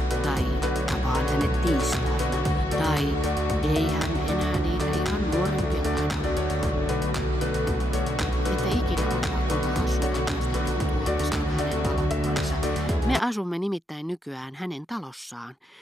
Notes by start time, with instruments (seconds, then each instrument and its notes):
Already playing: string section D3 A3 B3 F#4
0.11 analog synth bass B1, grand piano A3 D4 F#4 B4, closed hi-hat
0.24 analog synth bass B1, closed hi-hat
0.37 analog synth bass B1, string section C#5, kick, closed hi-hat
0.50 analog synth bass F#1
0.63 analog synth bass B1, grand piano A3 D4 F#4 B4, clap, closed hi-hat
0.76 analog synth bass B1, closed hi-hat
0.89 analog synth bass B1, kick, clap, closed hi-hat
1.02 analog synth bass B1
1.15 analog synth bass B1, grand piano A3 D4 F#4 B4, closed hi-hat
1.28 analog synth bass B1, closed hi-hat
1.41 analog synth bass B1, kick, closed hi-hat
1.54 analog synth bass B1, closed hi-hat
1.67 analog synth bass B1, grand piano A3 D4 F#4 C#5, closed hi-hat
1.80 analog synth bass B1, clap, closed hi-hat
1.93 analog synth bass B1, kick, clap, closed hi-hat
2.06 analog synth bass B1, closed hi-hat
2.19 analog synth bass B1, grand piano A3 D4 F#4 B4, closed hi-hat
2.32 analog synth bass B1, closed hi-hat
2.45 analog synth bass D2, string section F#3, kick, closed hi-hat
2.58 analog synth bass A1
2.71 analog synth bass D2, grand piano A3 D4 F#4 D5, closed hi-hat
2.84 analog synth bass D2, closed hi-hat
2.97 analog synth bass D2, kick, clap, closed hi-hat
3.11 analog synth bass D2
3.24 analog synth bass D2, grand piano A3 D4 F#4 D5, closed hi-hat
3.37 analog synth bass D2, closed hi-hat
3.50 analog synth bass D2, kick, closed hi-hat
3.63 analog synth bass D2, closed hi-hat
3.76 analog synth bass D2, grand piano A3 D4 F#4 E5, closed hi-hat
3.89 analog synth bass D2, closed hi-hat
4.02 analog synth bass D2, kick, clap, closed hi-hat
4.15 analog synth bass D2, closed hi-hat
4.28 analog synth bass D2, grand piano A3 D4 F#4 D5, closed hi-hat
4.41 analog synth bass D2, closed hi-hat
4.54 analog synth bass D2, kick, closed hi-hat
4.67 analog synth bass A1
4.80 analog synth bass D2, grand piano A3 D4 F#4 D5, clap, closed hi-hat
4.93 analog synth bass D2, closed hi-hat
5.06 analog synth bass D2, kick, clap, closed hi-hat
5.19 analog synth bass D2
5.32 analog synth bass D2, grand piano A3 D4 F#4 D5, closed hi-hat
5.45 analog synth bass D2, closed hi-hat
5.58 analog synth bass D2, kick, closed hi-hat
5.72 analog synth bass D2, closed hi-hat
5.84 analog synth bass D2, grand piano A3 D4 F#4 D5, closed hi-hat
5.98 analog synth bass D2, clap, closed hi-hat
6.11 analog synth bass D2, kick, clap, closed hi-hat
6.24 analog synth bass D2, grand piano A3 D4 F#4 D5, closed hi-hat
6.37 analog synth bass D2, grand piano A3 D4 F#4 C#5, closed hi-hat
6.50 analog synth bass D2, closed hi-hat
6.63 analog synth bass B1, string section B3 F#4, kick, closed hi-hat
6.76 analog synth bass F#1
6.89 analog synth bass B1, grand piano A3 D4 F#4 B4, closed hi-hat
7.02 analog synth bass B1, closed hi-hat
7.15 analog synth bass B1, kick, clap, closed hi-hat
7.28 analog synth bass B1
7.41 analog synth bass B1, grand piano A3 D4 F#4 B4, closed hi-hat
7.54 analog synth bass B1, closed hi-hat
7.67 analog synth bass B1, kick, closed hi-hat
7.80 analog synth bass B1, closed hi-hat
7.93 analog synth bass B1, grand piano A3 D4 F#4 C#5, closed hi-hat
8.06 analog synth bass B1, closed hi-hat
8.19 analog synth bass B1, kick, clap, closed hi-hat
8.32 analog synth bass B1, closed hi-hat
8.45 analog synth bass B1, grand piano A3 D4 F#4 B4, closed hi-hat
8.58 analog synth bass B1, closed hi-hat
8.71 analog synth bass B1, kick, closed hi-hat
8.85 analog synth bass F#1
8.98 analog synth bass B1, grand piano A3 D4 F#4 B4, clap, closed hi-hat
9.11 analog synth bass B1, closed hi-hat
9.24 analog synth bass B1, kick, clap, closed hi-hat
9.37 analog synth bass B1
9.50 analog synth bass B1, grand piano A3 D4 F#4 B4, closed hi-hat
9.63 analog synth bass B1, closed hi-hat
9.76 analog synth bass B1, kick, closed hi-hat
9.89 analog synth bass B1, closed hi-hat
10.02 analog synth bass B1, grand piano A3 D4 F#4 C#5, closed hi-hat
10.15 analog synth bass B1, clap, closed hi-hat
10.28 analog synth bass B1, kick, clap, closed hi-hat
10.41 analog synth bass B1, closed hi-hat
10.54 analog synth bass B1, grand piano A3 D4 F#4 B4, closed hi-hat
10.67 analog synth bass B1, closed hi-hat
10.80 analog synth bass D2, string section D3 F#3 A3, kick, closed hi-hat
10.93 analog synth bass A1
11.06 analog synth bass D2, grand piano A3 D4 F#4 D5, closed hi-hat
11.19 analog synth bass D2, closed hi-hat
11.32 analog synth bass D2, kick, clap, closed hi-hat
11.46 analog synth bass D2
11.58 analog synth bass D2, grand piano A3 D4 F#4 D5, closed hi-hat
11.72 analog synth bass D2, closed hi-hat
11.85 analog synth bass D2, kick, closed hi-hat
11.98 analog synth bass D2, closed hi-hat
12.11 analog synth bass D2, grand piano A3 D4 F#4 E5, closed hi-hat
12.24 analog synth bass D2, closed hi-hat
12.37 analog synth bass D2, kick, clap, closed hi-hat
12.50 analog synth bass D2, closed hi-hat
12.63 analog synth bass D2, grand piano A3 D4 F#4 D5, closed hi-hat
12.76 analog synth bass D2, closed hi-hat
12.89 analog synth bass E2, string section E3 G#3 B3 G#4, kick, closed hi-hat
13.02 analog synth bass B1, closed hi-hat
13.15 analog synth bass E2, grand piano B3 E4 G#4 E5, clap, closed hi-hat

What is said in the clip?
tai tapaan hänet tiistaina, tai ei hän enää niitä ihan nuorimpia taida olla. Ette ikinä arvaa, kuinka hassulta minusta tuntuu, että se on hänen valokuvansa. Me asumme nimittäin nykyään hänen talossaan,